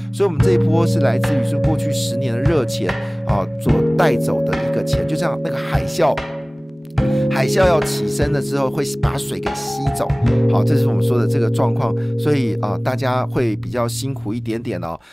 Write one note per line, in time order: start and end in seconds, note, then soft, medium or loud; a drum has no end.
0.00 0.35 A#2 medium
0.00 0.35 F3 medium
0.00 0.36 G3 medium
0.00 0.36 C#4 medium
0.00 0.37 C#5 medium
0.00 cajon slap soft
0.24 cajon slap soft
0.38 3.64 A#2 medium
0.38 3.65 F3 medium
0.38 3.65 G3 soft
0.38 3.66 C#4 medium
0.38 0.78 A#4 medium
0.38 cajon bass loud
0.43 3.66 A#4 medium
0.66 cajon slap soft
0.83 3.66 C#5 medium
0.83 cajon slap soft
1.08 cajon slap soft
1.24 cajon slap loud
1.24 cajon slap medium
1.47 cajon slap soft
1.64 cajon bass medium
1.90 cajon slap soft
2.07 cajon slap soft
2.28 cajon slap soft
2.45 cajon bass medium
2.72 cajon slap soft
2.89 cajon slap loud
2.89 cajon slap medium
3.13 cajon slap soft
3.29 cajon bass medium
3.54 cajon slap soft
3.66 6.92 D#3 medium
3.66 6.93 A#3 medium
3.66 6.93 C#4 medium
3.66 6.94 F4 medium
3.66 cajon bass loud
3.71 6.95 G#4 medium
3.71 4.07 A#4 medium
3.95 cajon slap soft
4.12 6.36 C#5 medium
4.12 cajon slap soft
4.37 cajon slap soft
4.53 cajon slap loud
4.53 cajon slap medium
4.76 cajon slap soft
4.93 cajon bass medium
5.19 cajon slap soft
5.35 cajon slap soft
5.57 cajon slap soft
5.74 cajon bass medium
6.01 cajon slap soft
6.17 cajon slap loud
6.17 cajon slap medium
6.42 cajon slap soft
6.58 cajon slap soft
6.82 cajon slap soft
6.98 10.23 C#3 medium
6.98 10.23 G#3 medium
6.98 10.24 C4 medium
6.98 7.36 C5 medium
6.98 cajon bass loud
7.02 10.24 D#4 medium
7.02 10.25 F4 medium
7.25 cajon slap soft
7.41 10.24 G#4 medium
7.41 cajon slap soft
7.63 cajon bass medium
7.82 cajon slap loud
7.82 cajon slap medium
8.05 cajon slap soft
8.22 cajon bass medium
8.48 cajon slap soft
8.64 cajon slap soft
8.86 cajon slap soft
9.03 cajon bass medium
9.29 cajon slap soft
9.46 9.68 G#5 medium
9.46 cajon slap loud
9.46 cajon slap medium
9.67 9.84 G5 medium
9.67 cajon slap soft
9.85 10.23 F5 medium
9.85 cajon bass medium
10.10 cajon bass medium
10.21 13.49 A#2 medium
10.21 13.52 A#3 medium
10.26 13.54 C#4 medium
10.26 13.57 G4 medium
10.26 12.70 A#4 medium
10.26 cajon bass medium
10.26 cajon slap medium
10.31 13.59 C5 medium